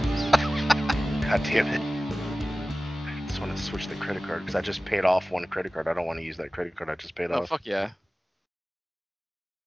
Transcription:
0.00 0.29 A1 loud
0.00 0.32 D3 medium
0.00 0.35 D4 medium
0.00 kick medium
0.06 0.34 A3 medium
0.33 0.88 D2 medium
0.33 0.89 D3 medium
0.33 0.92 A3 medium
0.33 0.93 D4 medium
0.33 crash medium
0.90 2.07 D2 loud
0.90 1.49 D3 medium
0.90 1.23 A3 medium
0.90 1.20 D4 medium
0.90 kick loud
0.90 crash medium
1.21 1.52 A3 medium
1.21 1.53 D4 medium
1.21 kick medium
1.37 kick medium
1.50 2.10 D3 medium
1.50 1.82 A3 medium
1.50 1.80 D4 medium
1.50 crash medium
1.80 2.42 A3 medium
1.80 2.39 D4 medium
2.09 2.65 A1 loud
2.09 snare loud
2.09 crash medium
2.39 2.69 A3 medium
2.39 2.70 D4 medium
2.39 kick medium
2.68 3.25 D2 medium
2.68 3.26 D3 medium
2.68 3.31 A3 medium
2.68 6.20 D4 medium
2.68 crash medium
3.28 4.44 G1 loud
3.28 3.88 G2 medium
3.28 3.60 D3 medium
3.28 3.58 G3 medium
3.28 kick loud
3.28 crash medium
3.58 3.88 D3 medium
3.58 3.91 G3 medium
3.58 kick medium
3.75 kick medium
3.88 5.06 G2 medium
3.88 4.19 D3 medium
3.88 4.17 G3 medium
3.88 crash medium
4.17 4.78 D3 medium
4.17 4.76 G3 medium
4.48 5.03 D2 loud
4.48 snare loud
4.48 crash medium
4.76 5.06 D3 medium
4.76 5.09 G3 medium
4.76 kick medium
5.06 5.63 G1 medium
5.06 5.64 G2 medium
5.06 5.66 D3 medium
5.06 5.67 G3 medium
5.06 crash medium
5.65 6.82 G1 medium
5.65 6.24 G2 medium
5.65 5.98 D3 medium
5.65 5.94 G3 medium
5.65 kick loud
5.65 crash soft
5.96 6.26 D3 medium
5.96 6.27 G3 medium
5.96 kick medium
6.12 kick medium
6.25 6.85 G2 medium
6.25 6.56 D3 medium
6.25 6.54 G3 medium
6.25 crash soft
6.55 7.17 D3 medium
6.55 7.14 G3 medium
6.86 7.41 D2 loud
6.86 snare loud
6.86 crash medium
7.15 7.44 D3 soft
7.15 7.46 G3 medium
7.15 kick medium
7.44 7.73 G1 medium
7.44 8.03 G2 medium
7.44 8.03 D3 medium
7.44 8.04 G3 medium
7.44 snare medium
7.60 snare medium
7.76 7.89 A1 medium
7.76 snare medium
7.90 8.04 G1 medium
7.90 snare medium

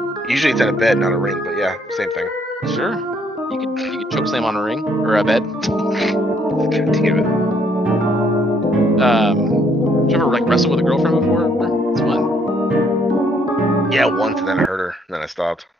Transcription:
0.00 0.12 F4 medium
0.16 0.31 G#4 medium
0.32 0.39 C#4 medium
0.42 0.75 D#4 medium
0.51 0.73 C#3 soft
0.51 0.73 G#3 soft
0.51 0.73 A#3 soft
0.51 0.74 F4 medium
0.77 1.11 F4 medium
0.88 1.26 C#3 soft
0.88 1.26 G#3 soft
0.88 1.26 A#3 medium
0.88 1.26 F4 medium
1.27 1.65 G#4 medium
1.66 1.76 C5 medium
1.89 2.27 A#4 medium
2.26 2.60 B4 medium
2.62 2.74 C3 medium
2.62 2.74 D#3 medium
2.62 2.74 A3 medium
2.62 2.74 D4 medium
2.76 3.14 F4 loud
3.13 3.35 G4 medium
3.37 3.50 D#4 medium
3.51 3.89 C4 medium
3.88 4.11 F4 medium
4.11 4.23 C3 soft
4.11 4.23 D#3 medium
4.11 4.23 A3 medium
4.11 4.23 D4 medium
4.11 5.33 D#4 medium
4.86 5.21 C3 soft
4.86 5.21 D#3 soft
4.86 5.21 A3 soft
5.24 5.35 C3 soft
5.24 5.36 D#3 medium
5.24 5.36 A3 medium
5.24 5.36 D4 medium
5.54 5.62 D4 medium
5.63 6.33 G3 medium
5.63 5.99 A3 medium
5.63 5.97 D#4 medium
6.00 6.50 A3 soft
6.00 6.70 D4 medium
6.00 6.34 F4 loud
6.38 6.49 D#4 medium
6.50 7.20 D#3 medium
6.50 6.88 A3 medium
6.50 6.72 C4 medium
6.76 6.88 C4 medium
6.87 7.23 C3 medium
6.87 7.23 D#3 medium
6.87 7.22 G3 medium
6.87 7.23 A3 medium
6.87 7.22 A3 medium
6.87 7.25 D#4 medium
7.23 7.45 B2 soft
7.23 7.45 F#3 soft
7.23 7.46 A3 soft
7.23 7.50 A3 medium
7.23 7.46 D4 soft
7.23 7.50 D4 medium
7.23 7.49 F#4 medium
7.51 7.96 F#3 medium
7.51 7.96 A3 medium
7.51 7.88 D4 medium
7.85 8.33 A#2 medium
7.85 8.33 G#3 medium
7.85 8.33 D4 medium
7.85 7.98 D#4 medium
7.85 8.33 G4 medium
8.01 8.62 G#3 medium
8.01 8.70 D4 medium
8.01 8.57 F4 medium
8.63 8.99 E3 medium
8.63 8.99 G#3 medium
8.63 8.96 C4 medium
8.73 9.29 A2 medium
8.73 9.30 G#3 medium
8.73 9.30 C#4 medium
8.73 9.30 E4 medium
9.00 9.49 E3 medium
9.00 9.69 G#3 medium
9.00 9.37 C#4 medium
9.37 9.48 C4 medium
9.50 10.20 C#3 medium
9.50 9.85 E3 medium
9.50 9.61 A#3 medium
9.74 9.81 A#3 medium
9.82 9.86 B3 medium
9.86 10.20 E3 medium
9.86 10.20 G#3 medium
9.86 10.24 C4 medium
10.24 10.94 A#3 medium
10.24 10.46 B3 medium
10.24 10.34 F4 loud
10.46 10.58 G2 medium
10.46 11.18 D#3 medium
10.46 10.58 F3 medium
10.46 11.18 F3 medium
10.46 10.58 B3 medium
10.46 10.85 B3 medium
10.46 10.58 D#4 medium
10.85 10.96 C4 medium
10.98 11.59 A#3 medium
10.98 11.68 B3 medium
10.98 11.55 D#4 medium
11.21 11.33 G2 medium
11.21 11.33 F3 soft
11.21 11.33 B3 medium
11.21 11.33 D#4 medium
11.60 11.97 A#3 medium
11.60 12.30 D4 medium
11.60 11.98 F4 medium
11.95 12.07 C3 medium
11.95 12.07 D#3 medium
11.95 12.08 A#3 medium
11.95 12.47 A#3 medium
11.95 12.08 D4 medium
11.95 12.46 D#4 medium
11.95 12.32 F#4 loud
12.35 12.47 F4 medium
12.48 13.17 G3 medium
12.48 13.17 A#3 medium
12.48 12.70 D#4 medium
12.70 12.82 C3 medium
12.70 12.82 D#3 medium
12.70 12.82 A#3 medium
12.70 12.82 D4 medium
12.70 12.84 D#4 medium
13.10 13.47 C#4 medium
13.10 13.47 D4 medium
13.10 13.44 F#4 medium
13.48 13.96 C#4 medium
13.48 13.97 D4 medium
13.48 13.81 G#4 loud
13.58 13.80 A#2 medium
13.58 13.80 F#3 medium
13.58 13.80 G#3 medium
13.58 13.80 D4 medium
13.85 13.96 G4 medium
13.98 14.65 C#4 medium
13.98 14.65 D4 medium
13.98 14.21 F#4 medium
14.22 14.33 F#4 medium
14.58 14.65 D#3 medium
14.58 14.65 G3 medium
14.58 14.65 C4 medium
14.58 14.65 D#4 medium
14.58 14.65 F4 medium

